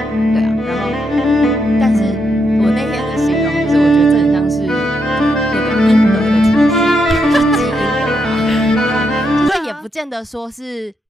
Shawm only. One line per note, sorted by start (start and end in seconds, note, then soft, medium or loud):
4.69 5.04 B4 medium
5.02 5.19 C5 medium
5.20 5.35 D5 medium
5.36 5.55 C5 medium
5.53 5.70 B4 medium
5.70 5.75 A4 medium
5.70 5.81 B4 medium
5.79 5.87 A4 medium
5.88 6.03 A4 medium
6.05 6.23 G4 medium
6.21 6.57 A4 medium
6.56 6.72 D5 medium
6.72 7.04 F5 loud
7.07 7.22 E5 medium
7.23 7.63 D5 medium
7.66 7.75 D5 medium
7.74 8.08 C5 medium
8.07 8.26 B4 medium
8.25 8.75 A4 medium
8.76 8.91 B4 medium
8.93 9.11 B4 medium
9.10 9.29 C5 medium
9.27 9.48 D5 medium